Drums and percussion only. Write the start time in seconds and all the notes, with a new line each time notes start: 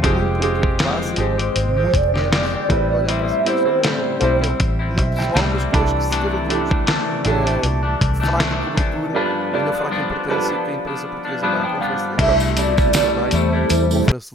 0.04 kick, closed hi-hat
0.42 closed hi-hat
0.63 kick
0.79 snare, closed hi-hat
1.16 closed hi-hat
1.39 closed hi-hat
1.56 closed hi-hat
1.94 kick, closed hi-hat
2.16 snare
2.33 snare, closed hi-hat
2.70 kick, closed hi-hat
3.09 closed hi-hat
3.46 closed hi-hat
3.83 snare, closed hi-hat
4.21 closed hi-hat
4.44 closed hi-hat
4.60 kick, closed hi-hat
4.98 kick, closed hi-hat
5.20 snare
5.37 snare, closed hi-hat
5.74 kick, closed hi-hat
6.12 closed hi-hat
6.50 closed hi-hat
6.71 kick
6.87 snare, closed hi-hat
7.25 closed hi-hat
7.47 closed hi-hat
7.63 closed hi-hat
8.01 kick, closed hi-hat
8.23 snare
8.40 snare, closed hi-hat
8.77 kick, closed hi-hat
12.19 kick, closed hi-hat, crash
12.40 tambourine
12.57 closed hi-hat, tambourine
12.78 kick, tambourine
12.93 snare, closed hi-hat, tambourine
13.31 closed hi-hat, tambourine
13.69 closed hi-hat, tambourine
13.91 tambourine
14.08 kick